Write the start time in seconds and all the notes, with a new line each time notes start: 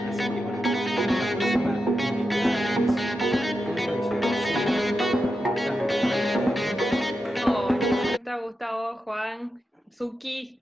Already playing: G#3 B3 G#4 F#5 A#5
0.08 ride
0.20 B3
0.30 ride
0.53 ride
0.65 B3 C#4 F#4 G#4 A#4, ride
0.74 B3, ride
0.87 D#4
0.97 G#3 B3 F#4 G#4 B4, ride
1.09 F#3, snare
1.19 G#3, ride
1.32 ride
1.42 B3 F#4 G#4 B4, ride
1.55 snare
1.65 snare, ride
1.87 B3 F#4 G#4 A#4, ride
2.00 C#4
2.09 ride
2.31 B3, ride
2.45 snare
2.54 G#3, ride
2.66 G#3
2.76 B3 F#4 G#4 A#4 D#5, ride
2.89 snare
2.98 G#3, ride
3.20 B3 F#4 G#4 A#4, open hi-hat
3.33 C#4, snare
3.43 D#4, ride
3.65 ride
3.79 B3
3.88 B4, ride
4.11 G#4, ride
4.23 B3 C#4 F#4 G#4 A#4, ride
4.33 B3, ride
4.45 D#4
4.55 G#3 B3 F#4 G#4 B4, ride
4.68 F#3, snare
4.78 G#3 G#4, ride
4.91 ride
5.00 B3 F#4 G#4 B4, ride
5.13 snare
5.23 snare, ride
5.45 B3 F#4 G#4 A#4, ride
5.58 C#4
5.67 ride
5.80 C#5
5.89 B3 C#5, ride
6.03 snare
6.12 G#3, ride
6.25 G#3
6.35 B3 F#4 G#4 A#4, ride
6.47 snare
6.57 G#3, ride
6.79 B3 F#4 G#4 A#4, open hi-hat
6.92 C#4, snare
7.02 D#4, ride
7.25 ride
7.37 B3
7.46 B4, snare, open hi-hat
7.69 G#4, snare, open hi-hat
7.81 B3 C#4 F#4 G#4 A#4, ride
7.92 B3, snare, open hi-hat
8.04 D#4, snare
8.14 G#3 B3 F#4 G#4 B4, ride